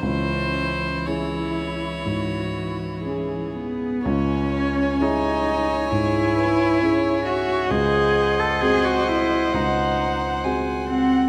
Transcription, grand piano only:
\new Staff \with { instrumentName = "Grand piano" } { \time 4/4 \key cis \minor \tempo 4 = 65 cis,4 <cis' e' gis'>4 gis,4 <cis' e' gis'>4 | cis,4 <cis' e' gis'>4 gis,4 <cis' e' gis'>4 | cis,4 <bis fis' gis'>4 cis,4 <bis fis' gis'>4 | }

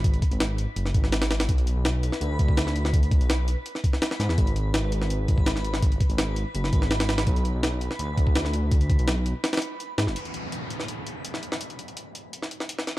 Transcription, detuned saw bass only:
\new Staff \with { instrumentName = "Detuned saw bass" } { \clef bass \time 4/4 \key b \major \tempo 4 = 166 gis,,8 r16 gis,,4 r16 fis,,8 gis,,4. | b,,8. b,,4 r16 d,2~ | d,8. b,,4 r4. r16 gis,16 e,16 | gis,,1~ |
gis,,8 r16 gis,,4 r16 fis,,8 gis,,4. | b,,8. b,,4 r16 d,2~ | d,8. b,,4 r4. r16 gis,16 fis,,16 | r1 |
r1 | }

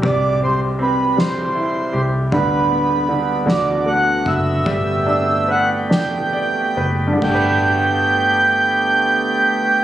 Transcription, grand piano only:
\new Staff \with { instrumentName = "Grand piano" } { \time 6/8 \key g \major \tempo 4. = 50 c8 g8 c'8 g8 e'8 g'8 | d8 b8 d8 d8 a8 b8 | g8 d'8 b'8 d'8 d''8 b'8 | <g, d a d' g' b'>2. | }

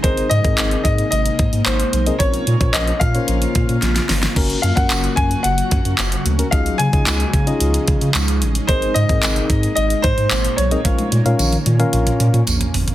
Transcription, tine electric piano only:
\new Staff \with { instrumentName = "Tine electric piano" } { \time 4/4 \key bes \minor \tempo 4 = 111 <c' ees' aes' bes' ees''>8 r16 <c' ees' aes' bes' ees''>4~ <c' ees' aes' bes' ees''>16 r4. r16 <c' ees' aes' bes' ees''>16 | <des' f' bes' des''>8 r16 <des' f' bes' c'' des''>8 r8 <des' f' bes' c'' des''>4~ <des' f' bes' c'' des''>16 r4 | <des' ges' bes'>8 r16 <des' ges' bes'>4~ <des' ges' bes'>16 r4. r16 <des' ges' bes'>16 | <des' ees' f' aes' ees''>8 r16 <des' ees' f' aes' ees''>8 r8 <des' ees' f' aes' ees''>4~ <des' ees' f' aes' ees''>16 r4 |
<c' ees' aes' bes' ees''>8 r16 <c' ees' aes' bes' ees''>4~ <c' ees' aes' bes' ees''>16 r4. r16 <c' ees' aes' bes' ees''>16 | <des' f' bes' c'' f''>8 r16 <des' f' bes' des'' f''>8 r8 <des' f' bes' des'' f''>4~ <des' f' bes' des'' f''>16 r4 | }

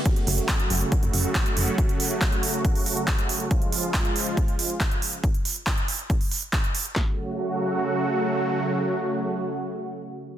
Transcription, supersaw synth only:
\new Staff \with { instrumentName = "Supersaw synth" } { \clef bass \time 4/4 \key fis \minor \tempo 4 = 139 << { <fis a fis'>1~ | <fis a fis'>1 | <eis gis eis'>1 | r1 |
<cis fis a fis'>1~ | <cis fis a fis'>1 | } \\ { cis1~ | cis1~ | cis1 | r1 |
r1 | r1 | } >> }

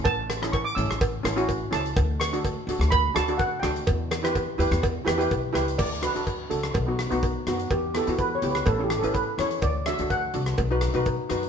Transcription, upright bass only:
\new Staff \with { instrumentName = "Upright bass" } { \clef bass \time 4/4 \key d \major \tempo 4 = 125 a,,4. a,,16 a,,8. a,,4 cis,8 | d,4. d,16 d,8. d,4 d,8 | e,4. e,16 e,8. e,8 b,,8 cis,8 | d,8. d,8. cis,8 b,,8. b,,8 r16 fis,8 |
e,8. e,8. cis,8 a,,8. a,,8 r16 e,8 | d,8. d,8. c,8 b,,8. b,,8 r16 fis,8 | }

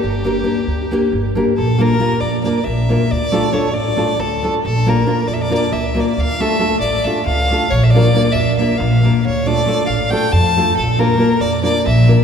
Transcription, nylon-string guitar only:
\new Staff \with { instrumentName = "Nylon-string guitar" } { \time 7/8 \tempo 4 = 137 r8 <bes d' g' bes'>8 <bes d' g' bes'>8 r8 <bes d' g' bes'>8 r8 <bes d' g' bes'>8 | r8 <bes d' f' bes'>8 <bes d' f' bes'>8 r8 <bes d' f' bes'>8 r8 <bes d' f' bes'>8 | r8 <a d' f' a'>8 <a d' f' a'>8 r8 <a d' f' a'>8 r8 <a d' f' a'>8 | r8 <bes d' f' bes'>8 <bes d' f' bes'>8 r8 <bes d' f' bes'>8 r8 <bes d' f' bes'>8 |
r8 <a d' f' a'>8 <a d' f' a'>8 r8 <a d' f' a'>8 r8 <a d' f' a'>8 | r8 <bes d' f' bes'>8 <bes d' f' bes'>8 r8 <bes d' f' bes'>8 r8 <bes d' f' bes'>8 | r8 <a d' f' a'>8 <a d' f' a'>8 r8 <a d' f' a'>8 r8 <a d' f' a'>8 | r8 <bes d' f' bes'>8 <bes d' f' bes'>8 r8 <bes d' f' bes'>8 r8 <bes d' f' bes'>8 | }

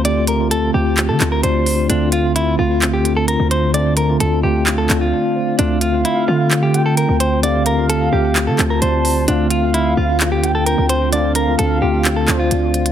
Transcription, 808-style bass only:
\new Staff \with { instrumentName = "808-style bass" } { \clef bass \time 4/4 \key d \minor \tempo 4 = 130 d,4. d,8. d16 d,8 d,4 | d,4. d,4.~ d,16 d,8.~ | d,4 d,8 d,4 d,8 r4 | d,4 r8 d4.~ d16 d,8.~ |
d,4. d,8. d16 d,8 d,4 | d,4. d,4.~ d,16 d,8.~ | d,4 d,8 d,4 d,8 d,4 | }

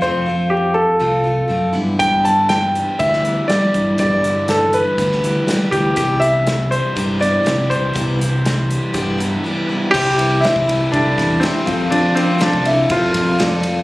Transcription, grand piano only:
\new Staff \with { instrumentName = "Grand piano" } { \time 4/4 \key c \major \tempo 4 = 121 c''4 g'8 a'2 r8 | g''8 a''8 g''4 e''4 d''4 | d''4 a'8 b'2 g'8 | g'8 e''4 c''4 d''4 c''8~ |
c''2. r4 | g'4 e'4 d'4 c'4 | d'8 c'8 d'8 e'8 f'4 r4 | }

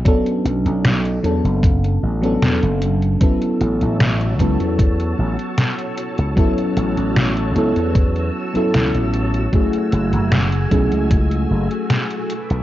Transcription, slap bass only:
\new Staff \with { instrumentName = "Slap bass" } { \clef bass \time 4/4 \key a \major \tempo 4 = 76 r8 b,,16 b,,8. e,16 fis,,8. a,,8 e,16 fis,,8. | r8 a,,16 a,,8. cis,16 e,8. a,,16 r4 cis,16 | r8 a,,16 a,,8. cis,16 e,8. r8 cis,16 a,,8. | r8 fis,,16 fis,,8. b,,16 cis,8. fis,,16 r4 b,,16 | }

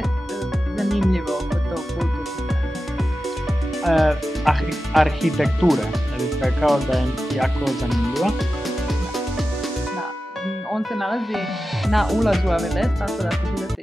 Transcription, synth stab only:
\new Staff \with { instrumentName = "Synth stab" } { \time 4/4 \key b \minor \tempo 4 = 122 r8 <d' fis' b'>8. <d' fis' b'>8. <d' fis' a'>16 r16 <d' fis' b'>16 r8 <d' fis' b'>8.~ | <d' fis' b'>8 <d' fis' b'>8. <d' fis' b'>8. <d' fis' a'>16 r16 <d' fis' b'>16 r8 <d' fis' b'>8. | r8 <d' e' a'>8. <d' e' a'>8. <d' e' g'>16 r16 <d' e' a'>16 r8 <d' e' a'>8.~ | <d' e' a'>8 <d' e' a'>8. <d' e' a'>8. d'16 r16 <d' e' a'>16 r8 <d' e' a'>8. |
r8 <d' fis' b'>8. <d' fis' b'>8. <d' fis' a'>16 r16 <d' fis' b'>16 r8 <d' fis' b'>8. | r1 | r8 <d' e' a'>8. <d' e' a'>8. <d' e' g'>16 r16 <d' e' a'>16 r8 <d' e' a'>8. | }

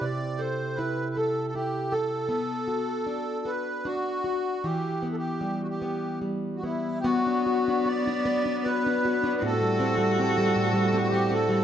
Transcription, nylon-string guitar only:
\new Staff \with { instrumentName = "Nylon-string guitar" } { \time 3/4 \key b \phrygian \tempo 4 = 78 c8 a'8 e'8 a'8 e'8 a'8 | b8 fis'8 d'8 fis'8 d'8 fis'8 | e8 b8 g8 b8 g8 b8 | b16 d'16 fis'16 d'16 fis'16 d'16 b16 d'16 fis'16 d'16 fis'16 d'16 |
a,16 g16 c'16 g16 c'16 g16 a,16 g16 c'16 g16 c'16 g16 | }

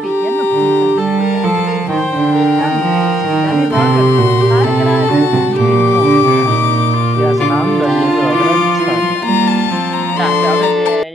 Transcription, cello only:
\new Staff \with { instrumentName = "Cello" } { \clef bass \time 4/4 \key g \minor \tempo 4 = 65 r8 d8 g8 f8 ees16 d8 ees16 f8 ees16 d16 | c8 bes,8 c8 d16 c16 bes,8 d16 c16 bes,4 | \key d \minor d4 e16 f16 e16 f16 g8 f4. | }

